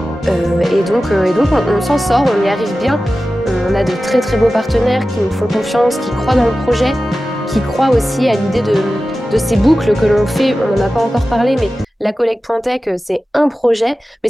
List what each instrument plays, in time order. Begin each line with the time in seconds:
Already playing: fretless electric bass D#2, analog synth pad D#3 F#3 C5 F5, analog polysynth F#3 D#4 C5 F5
0.22 fretless electric bass D#2, tenor saxophone A#3, closed hi-hat, cabasa
0.44 fretless electric bass D#2, cabasa
0.63 tenor saxophone A#3, snare, closed hi-hat, cabasa
0.85 tenor saxophone C#4
1.03 fretless electric bass D#2, tenor saxophone D#4, closed hi-hat, cabasa
1.26 closed hi-hat, cabasa
1.44 fretless electric bass A#1, kick, closed hi-hat, cabasa
1.66 tenor saxophone F#4
1.84 fretless electric bass C2, tenor saxophone F#4, closed hi-hat, cabasa
2.06 fretless electric bass C2, cabasa
2.25 tenor saxophone D#4, snare, closed hi-hat, cabasa
2.65 analog polysynth F#3 D#4 F4 A#4, tenor saxophone C4, closed hi-hat, cabasa
2.87 fretless electric bass G#2, cabasa
3.05 fretless electric bass G#1, analog polysynth G#3 F#4 A#4 C5, analog synth pad G#3 F#4, tenor saxophone A#3, kick, closed hi-hat, cabasa
3.47 fretless electric bass G#1, tenor saxophone C4, closed hi-hat, cabasa
3.68 fretless electric bass G#1, cabasa
3.87 snare, closed hi-hat, cabasa
4.28 fretless electric bass G#1, closed hi-hat, cabasa
4.50 closed hi-hat, cabasa
4.69 fretless electric bass G#2, kick, closed hi-hat, cabasa
5.09 fretless electric bass F#2, closed hi-hat, cabasa
5.31 fretless electric bass F#2, cabasa
5.50 tenor saxophone C#4, snare, closed hi-hat, cabasa
5.90 analog polysynth G#3 C4 F#4 G#4, tenor saxophone D#4, closed hi-hat, cabasa
6.11 fretless electric bass C2, cabasa
6.29 fretless electric bass C#2, analog polysynth C#3 G#3 F4 C5, analog synth pad C#3 F4 C5, kick, closed hi-hat, cabasa
6.71 fretless electric bass C#2, tenor saxophone D#4, closed hi-hat, cabasa
6.93 fretless electric bass C#2, cabasa
7.12 snare, closed hi-hat, cabasa
7.52 fretless electric bass C#2, tenor saxophone C#4, closed hi-hat, cabasa
7.74 closed hi-hat, cabasa
7.92 fretless electric bass C#3, tenor saxophone C4, kick, closed hi-hat, cabasa
8.33 fretless electric bass G#2, closed hi-hat, cabasa
8.55 fretless electric bass G#2, tenor saxophone D#4, cabasa
8.74 snare, closed hi-hat, cabasa
9.14 analog polysynth C#3 A#3 G#4 A#4, analog synth pad A#3, tenor saxophone C4, closed hi-hat, cabasa
9.36 fretless electric bass A#1, cabasa
9.54 fretless electric bass A#1, analog polysynth A#3 C#4 G#4 C5, tenor saxophone C#4, kick, closed hi-hat, cabasa
9.95 fretless electric bass A#1, closed hi-hat, cabasa
10.17 fretless electric bass A#1, cabasa
10.36 snare, closed hi-hat, cabasa
10.77 fretless electric bass A#1, closed hi-hat, cabasa
10.98 closed hi-hat, cabasa
11.17 kick, closed hi-hat, cabasa
11.57 kick, closed hi-hat, cabasa
11.79 fretless electric bass G#2, cabasa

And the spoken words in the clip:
et donc, et donc on s'en sort, on y arrive bien. On a de très très beaux partenaires qui nous font confiance, qui croient dans le projet qui croit aussi à l'idée de, de ces boucles que l'on fait. On n'en a pas encore parlé, mais la collecte Pointec, euh, c'est un projet, mais